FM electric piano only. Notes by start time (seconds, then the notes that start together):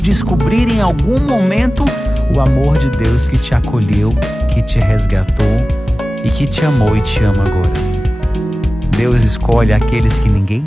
Already playing: E3 G#3 D#4 F#4 G#4
0.10 C#3 A3 B3 G#4
0.69 C#3 A3 B3 A4
1.28 C#3 A3 B3 G4
1.36 G#4
1.87 C#3 A3 B3 G#4
2.45 D#3 A3 C#4 G#4
3.04 D#3 A3 C#4 G#4
3.63 D#3 A3 C#4 G#4
4.22 D#3 A3 C#4 G#4
4.81 E3 A3 C#4 F#4
5.40 E3 A3 C#4 F#4
5.99 E3 A3 C#4 G#4
6.58 E3 A3 C#4 F#4
7.16 E3 G#3 D#4 F#4
7.75 E3 G#3 D#4 F#4
8.34 E3 G#3 D#4 F#4
8.93 E3 G#3 D#4 F#4
9.51 C#3 A3 B3 G#4
10.10 C#3 A3 B3 G#5